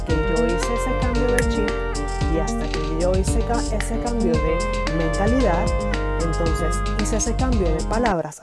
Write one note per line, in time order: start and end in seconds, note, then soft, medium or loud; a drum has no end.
0.00 1.78 F4 medium
0.00 1.17 C5 medium
0.08 0.90 F1 loud
0.08 4.33 D3 medium
0.08 0.17 D3 medium
0.08 0.63 A#4 loud
0.08 kick loud
0.08 open hi-hat medium
0.08 cabasa soft
0.23 0.35 G3 loud
0.23 5.58 A#3 medium
0.36 0.48 A#3 medium
0.36 cabasa medium
0.49 0.61 D4 medium
0.49 4.98 G4 medium
0.49 open hi-hat soft
0.49 cabasa soft
0.62 0.87 G4 loud
0.62 1.15 C5 loud
0.62 finger snap loud
0.62 open hi-hat medium
0.62 cabasa soft
0.75 6.03 D5 medium
0.75 open hi-hat soft
0.88 1.63 G1 medium
0.88 0.96 D3 medium
1.02 kick loud
1.02 open hi-hat soft
1.02 cabasa medium
1.14 1.23 D3 medium
1.14 1.95 A#4 loud
1.14 open hi-hat medium
1.14 cabasa soft
1.29 1.41 G3 loud
1.29 open hi-hat soft
1.42 1.54 A#3 medium
1.42 kick loud
1.42 cabasa medium
1.55 1.67 D4 medium
1.55 cabasa soft
1.68 3.02 F1 medium
1.68 1.94 G4 loud
1.68 finger snap loud
1.68 open hi-hat medium
1.68 cabasa soft
1.94 2.02 D3 medium
1.94 3.00 G4 loud
1.94 cabasa medium
2.08 cabasa soft
2.11 cabasa soft
2.14 cabasa soft
2.21 2.29 D3 medium
2.21 kick loud
2.21 open hi-hat medium
2.21 cabasa soft
2.28 cabasa soft
2.31 2.46 G3 loud
2.31 cabasa soft
2.47 2.60 A#3 medium
2.47 cabasa medium
2.61 2.73 D4 medium
2.61 open hi-hat soft
2.64 open hi-hat soft
2.68 open hi-hat soft
2.71 finger snap loud
2.71 open hi-hat soft
2.74 3.00 G4 loud
2.74 open hi-hat medium
2.74 cabasa soft
2.77 open hi-hat soft
2.80 open hi-hat soft
2.84 open hi-hat soft
2.87 open hi-hat soft
3.00 3.53 G1 loud
3.00 3.08 D3 medium
3.00 cabasa medium
3.14 kick loud
3.14 open hi-hat soft
3.14 cabasa soft
3.27 3.35 D3 medium
3.27 kick loud
3.27 open hi-hat medium
3.27 cabasa soft
3.40 3.52 G3 loud
3.40 open hi-hat soft
3.53 3.64 F1 loud
3.53 3.66 D4 loud
3.53 cabasa soft
3.56 cabasa soft
3.58 cabasa medium
3.60 cabasa medium
3.63 cabasa medium
3.65 3.82 G1 medium
3.65 cabasa medium
3.67 cabasa soft
3.80 4.01 F1 medium
3.80 finger snap loud
3.80 cabasa soft
3.94 4.06 D3 loud
4.07 4.27 F1 medium
4.07 4.19 G3 medium
4.07 cabasa medium
4.20 4.32 A#3 medium
4.20 cabasa soft
4.33 5.15 F1 loud
4.33 8.12 D#3 loud
4.33 4.41 D#3 medium
4.33 4.89 C5 loud
4.33 kick loud
4.33 open hi-hat medium
4.33 cabasa soft
4.43 4.58 F3 loud
4.43 8.12 G#3 medium
4.59 4.72 G#3 medium
4.59 cabasa medium
4.73 4.85 G#3 loud
4.73 open hi-hat soft
4.73 cabasa soft
4.86 5.12 D#4 loud
4.86 5.41 D5 loud
4.86 finger snap loud
4.86 open hi-hat medium
4.86 cabasa soft
4.93 8.12 C5 medium
4.99 8.12 F4 medium
4.99 open hi-hat soft
5.13 7.21 G1 loud
5.13 5.21 D#3 medium
5.13 cabasa medium
5.26 kick loud
5.26 open hi-hat soft
5.26 cabasa soft
5.40 5.47 D#3 medium
5.40 5.95 C5 loud
5.40 open hi-hat medium
5.40 cabasa soft
5.53 5.65 F3 loud
5.53 open hi-hat soft
5.66 5.78 G#3 medium
5.66 kick loud
5.66 cabasa medium
5.79 5.91 G#3 loud
5.79 cabasa medium
5.93 6.18 D#4 loud
5.93 6.22 A#4 loud
5.93 finger snap loud
5.93 open hi-hat medium
5.93 cabasa soft
6.19 6.27 D#3 medium
6.19 7.26 G#4 loud
6.19 cabasa medium
6.33 cabasa soft
6.46 6.53 D#3 medium
6.46 kick loud
6.46 open hi-hat medium
6.46 cabasa soft
6.59 6.71 F3 loud
6.73 6.85 G#3 medium
6.73 cabasa medium
6.86 6.98 G#3 medium
6.86 open hi-hat soft
6.86 cabasa soft
6.99 7.25 D#4 loud
6.99 finger snap medium
6.99 open hi-hat medium
6.99 cabasa soft
7.13 open hi-hat soft
7.16 open hi-hat soft
7.20 open hi-hat soft
7.23 7.74 G1 loud
7.23 7.33 D#3 medium
7.23 open hi-hat soft
7.23 cabasa medium
7.39 kick loud
7.39 open hi-hat soft
7.39 cabasa soft
7.52 7.60 D#3 medium
7.52 kick loud
7.52 open hi-hat medium
7.52 cabasa soft
7.65 7.77 F3 loud
7.65 open hi-hat soft
7.78 7.99 F1 loud
7.78 7.91 G#3 medium
7.78 cabasa medium
7.92 8.04 G#3 loud
7.92 cabasa soft
8.05 8.12 F1 medium
8.05 8.12 D#4 loud
8.05 finger snap loud
8.05 open hi-hat medium
8.05 cabasa soft